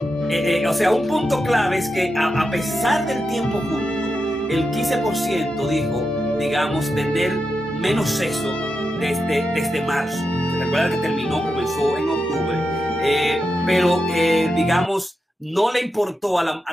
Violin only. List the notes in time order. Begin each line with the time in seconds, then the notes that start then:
0.00 D5
1.20 G5
1.94 F5
2.34 E5
2.70 F5
3.06 G5
3.42 E5
4.52 F5
5.62 D5
6.71 A4
7.87 E5
8.99 F5
10.15 A#5
10.91 A5
11.25 G5
11.61 A5
11.98 A#5
12.33 G5
13.39 A5
14.45 F5